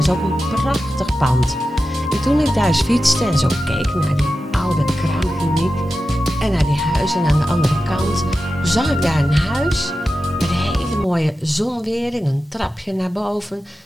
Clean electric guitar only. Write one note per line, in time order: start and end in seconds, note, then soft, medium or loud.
0.06 0.40 D#3 medium
0.06 0.41 A#3 medium
0.06 0.40 C#4 medium
0.06 0.38 G#4 medium
0.40 1.43 A#3 soft
0.40 1.44 C#4 soft
0.40 1.46 G#4 medium
1.43 2.12 D#3 medium
1.43 2.13 A#3 medium
1.43 2.13 C#4 medium
1.43 2.15 G#4 medium
2.12 2.81 D#3 medium
2.12 2.82 A#3 medium
2.12 2.82 C#4 medium
2.12 2.84 G#4 medium
2.80 3.15 G#2 medium
2.80 3.16 G3 medium
2.80 3.15 C4 medium
2.80 3.13 D#4 medium
3.14 4.18 G3 soft
3.14 4.19 C4 soft
3.14 4.19 D#4 soft
4.18 4.88 G#2 medium
4.18 4.87 G3 medium
4.18 4.88 C4 medium
4.18 4.89 D#4 medium
4.88 5.23 G3 medium
4.88 5.23 C4 medium
4.88 5.22 D#4 medium
5.21 6.96 A#3 medium
5.21 6.97 C#4 medium
5.21 6.94 F4 medium
5.26 6.93 F#3 medium
6.95 7.62 F#3 medium
6.95 7.65 A#3 medium
6.95 7.66 C#4 medium
6.95 7.66 F4 medium
7.64 8.31 F#3 medium
7.64 8.34 A#3 medium
7.64 8.35 C#4 medium
7.64 8.35 F4 medium
8.32 9.70 F#3 medium
8.32 9.72 A#3 medium
8.32 9.73 C#4 medium
8.37 9.73 F4 medium
9.71 10.38 F#3 medium
9.71 10.40 A#3 medium
9.71 10.41 C#4 medium
9.71 10.42 F4 medium
10.39 11.04 F#3 medium
10.39 11.04 A#3 medium
10.39 11.04 C#4 medium
10.39 11.04 F4 medium